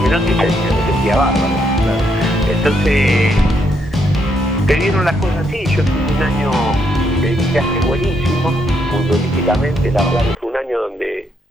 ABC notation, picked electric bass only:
X:1
M:4/4
L:1/16
Q:1/4=139
K:Flyd
V:1 name="Picked electric bass" clef=bass
A,,,2 A,,,2 A,,,2 D,,2 C,,2 C,,2 C,,2 C,,2 | A,,,2 A,,,2 A,,,2 A,,,2 G,,,2 G,,,2 G,,,4 | G,,, G,,, z2 G,,,2 C,,4 G,,, A,,,2 G,,, z G,,, | G,,, G,,, z2 G,,,2 C,,2 C,,4 D,,2 G,,,2 |
F,,,2 F,,,2 F,,,2 F,,,2 C,,2 F,,,2 F,,2 F,,,2 | F,,,2 F,,,2 F,,2 F,,,2 A,,,2 F,,,2 F,,,2 A,,,2 |]